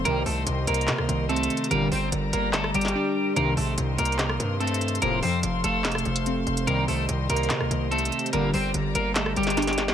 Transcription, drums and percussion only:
0.05 closed hi-hat medium
0.26 open hi-hat medium
0.47 closed hi-hat medium
0.67 closed hi-hat medium
0.74 closed hi-hat medium
0.81 closed hi-hat soft
0.88 cross-stick medium
0.88 snare loud
0.88 clap medium
0.88 closed hi-hat medium
0.98 cross-stick loud
1.09 closed hi-hat medium
1.29 closed hi-hat soft
1.36 closed hi-hat medium
1.43 closed hi-hat medium
1.50 closed hi-hat medium
1.57 closed hi-hat medium
1.64 closed hi-hat medium
1.71 closed hi-hat medium
1.92 open hi-hat medium
2.12 closed hi-hat medium
2.33 closed hi-hat medium
2.53 snare loud
2.53 clap medium
2.53 closed hi-hat medium
2.64 cross-stick loud
2.74 closed hi-hat medium
2.81 snare medium
2.81 closed hi-hat medium
2.88 closed hi-hat medium
3.36 closed hi-hat medium
3.57 open hi-hat medium
3.78 closed hi-hat medium
3.98 closed hi-hat medium
4.05 closed hi-hat medium
4.12 closed hi-hat soft
4.19 cross-stick medium
4.19 snare loud
4.19 clap medium
4.19 closed hi-hat medium
4.29 cross-stick loud
4.40 closed hi-hat medium
4.61 closed hi-hat soft
4.67 closed hi-hat medium
4.74 closed hi-hat medium
4.81 closed hi-hat medium
4.88 closed hi-hat medium
4.95 closed hi-hat medium
5.02 closed hi-hat medium
5.23 open hi-hat medium
5.43 closed hi-hat medium
5.64 closed hi-hat medium
5.84 cross-stick medium
5.84 snare loud
5.84 clap medium
5.84 closed hi-hat medium
5.92 cross-stick loud
5.92 closed hi-hat medium
5.98 closed hi-hat medium
6.05 closed hi-hat soft
6.16 closed hi-hat medium
6.26 closed hi-hat medium
6.47 closed hi-hat soft
6.57 closed hi-hat medium
6.67 closed hi-hat medium
6.88 open hi-hat medium
7.09 closed hi-hat medium
7.30 closed hi-hat medium
7.36 closed hi-hat medium
7.43 closed hi-hat soft
7.50 cross-stick medium
7.50 snare loud
7.50 clap medium
7.50 closed hi-hat medium
7.61 cross-stick medium
7.71 closed hi-hat medium
7.92 closed hi-hat soft
7.98 closed hi-hat medium
8.05 closed hi-hat medium
8.12 closed hi-hat medium
8.19 closed hi-hat medium
8.26 closed hi-hat medium
8.33 closed hi-hat medium
8.54 open hi-hat medium
8.74 closed hi-hat medium
8.95 closed hi-hat medium
9.15 snare loud
9.15 clap medium
9.15 closed hi-hat medium
9.26 cross-stick loud
9.36 closed hi-hat medium
9.43 snare medium
9.43 closed hi-hat medium
9.50 closed hi-hat medium
9.57 snare medium
9.57 closed hi-hat medium
9.62 closed hi-hat medium
9.67 snare medium
9.67 closed hi-hat soft
9.73 closed hi-hat soft
9.78 snare medium
9.78 closed hi-hat medium
9.88 snare loud

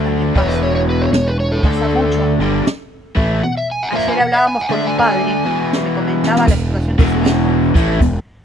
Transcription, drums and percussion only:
0.36 kick loud
0.36 open hi-hat soft
1.12 snare loud
1.12 open hi-hat soft
1.63 kick loud
1.89 open hi-hat soft
2.66 snare loud
2.66 open hi-hat soft
3.17 kick medium
5.73 snare medium
6.24 snare medium
6.37 snare medium
6.48 kick medium
6.48 crash loud
6.48 crash medium
6.99 kick loud
6.99 crash medium
7.25 snare loud
7.25 crash medium
7.75 kick loud
7.75 crash medium
8.01 kick medium
8.01 crash medium

